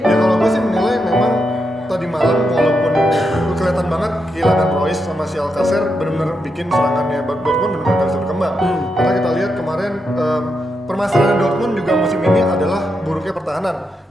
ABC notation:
X:1
M:6/8
L:1/8
Q:3/8=54
K:Bm
V:1 name="Grand piano"
[DFAd] [Ee] [Ff] [FBdf]2 z | [EGBe] [Dd] [GBeg]4 | [F^Acf]3 [CAc]2 z | [cfac']2 [Bb] [^Acf^a]2 [Ff] |
[FBdf]3 z3 | [^E^GB^e]2 [^D^d] [CF^Ac]3 |]
V:2 name="Grand piano" clef=bass
A,,3 B,,3 | B,,3 E,,3 | F,,3 [F,^A,]3 | B,,3 F,,3 |
B,,3 B,,3 | C,3 F,,3 |]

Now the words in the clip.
Ya kalau gue sih menilai memang tadi malam walaupun kelihatan banget kehilangan Royce sama si Alcacer benar-benar bikin serangannya Dortmund benar-benar nggak bisa berkembang. Karena kita lihat kemarin em, permasalahan Dortmund juga musim ini adalah buruknya pertahanan.